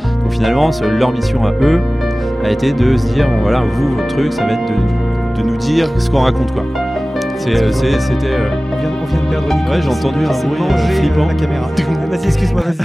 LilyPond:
<<
  \new Staff \with { instrumentName = "Grand piano" } { \time 4/4 \key bes \mixolydian \tempo 4 = 76 r8 f''16 ees''16 d''8 c''16 c''16 d''8 d''16 c''16 c''4 | d''4 d''8 f''2 r8 | r8 f''16 ees''16 d''8 c''16 c''16 d''8 d''16 ees''16 ees''4 | g''4 ees''8 f''2 r8 | }
  \new Staff \with { instrumentName = "Grand piano" } { \time 4/4 \key bes \mixolydian bes16 f'16 bes'16 f'16 bes16 bes'16 f'16 bes'16 f'16 bes'16 f'16 bes'16 bes16 bes'16 f'16 bes'16 | f16 f'16 bes'16 f'16 bes16 bes'16 f'16 bes'16 f'16 bes'16 f'16 bes'16 bes16 bes'16 f'16 bes'16 | c'16 g'16 c'16 g'16 c'16 g'16 c'16 g'16 c'16 g'16 c'16 g'16 c'16 g'16 c'16 g'16 | ees'16 bes16 g'16 bes'16 g'16 bes'16 g'16 bes16 ees16 bes16 g'16 bes'16 g'16 bes'16 g'16 bes16 | }
  \new Staff \with { instrumentName = "String section" } { \clef bass \time 4/4 \key bes \mixolydian << { <bes c'>1~ | <bes c'>1 | <g ees'>1~ | <g ees'>1 | } \\ { d1~ | d1 | c1 | f1 | } >> }
  \new Staff \with { instrumentName = "Fingered electric bass" } { \clef bass \time 4/4 \key bes \mixolydian bes,,4. aes,,8 bes,,4. aes,,8 | bes,,4. aes,,8 bes,,4. bes,,8 | c,4. bes,,8 c,4. d,8 | ees,4. d,8 ees,4. aes,,8 | }
>>